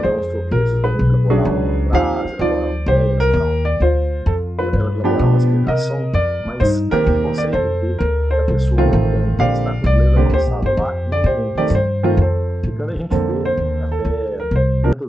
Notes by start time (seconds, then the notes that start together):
0.03 F2 G#4 C5
0.51 A#1 A#4
0.84 G#4 B4
0.99 B1
1.30 F#3 C#4 D4 G#4
1.45 C#2
1.93 D#2 F3 C4 D#4 G4 C5 F5
2.24 muted upright bass stroke
2.39 D2 F3 C4 D#4 F4 D5
2.86 C2 G4 C5
3.20 A#4
3.33 D#2
3.65 D5
3.80 D2 F4 C5
4.26 F2 A4
4.59 F4 B4
4.73 G2
5.04 F3 B3 D4 G4
5.19 B2
5.67 C3 A#4 D#5
6.13 F2 D5
6.45 muted upright bass stroke
6.60 G2 D#4 C5
6.91 D#3 A#3 C4 G4 A#4, muted upright bass stroke
7.06 D#2
7.38 D5
7.53 F2 A4 C5
7.99 D2 A#4
8.31 A4 C5
8.48 C2
8.78 D#3 A3 C4 F4
8.93 A1
9.39 A#1 D3 A#3 C4 G4 D5 F5
9.84 C2 D5
10.16 D3 A#3 C4 G4
10.30 D2 C5
10.34 G4
10.46 A#1
10.62 G1 C5
10.77 F2
11.12 D5
11.24 A2 G4 C5
11.55 D#3 A3 C4 G4 D5, muted upright bass stroke
11.70 G2
11.75 C5
12.03 D#3 A3 C4 F4
12.17 F2
12.22 A4 C5
12.63 A2
12.96 muted upright bass stroke
13.11 F2 D3 A#3 C4 A4
13.45 C5
13.57 D#2
13.92 A4
14.05 D2
14.40 A#4
14.51 C2
14.56 C5
14.84 F3 A#3 D4 A#4